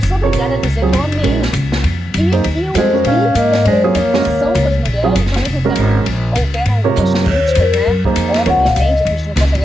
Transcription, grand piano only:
X:1
M:4/4
L:1/8
Q:"Swing" 1/4=199
K:Ebdor
V:1 name="Grand piano"
z [C,FBd]3 z [G,CFA] z2 | [A,DGB] z6 [B,EAc] | z2 [=G,CF=A] [_A,D_GB]2 z3 | z [G,CFA] z [A,DGB] z4 |
z [G,CFA] z3 [A,DGB]3 | z4 z [C,FBd]3 | z4 z [B,EAc]3 | [CFBd] z6 z |]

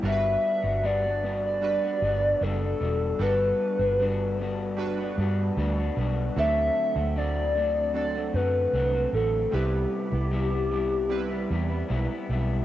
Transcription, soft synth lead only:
X:1
M:4/4
L:1/16
Q:1/4=76
K:G
V:1 name="Soft synth lead"
e4 d3 d4- d A4 | B8 z8 | e4 d4 d2 B4 A2 | G12 z4 |]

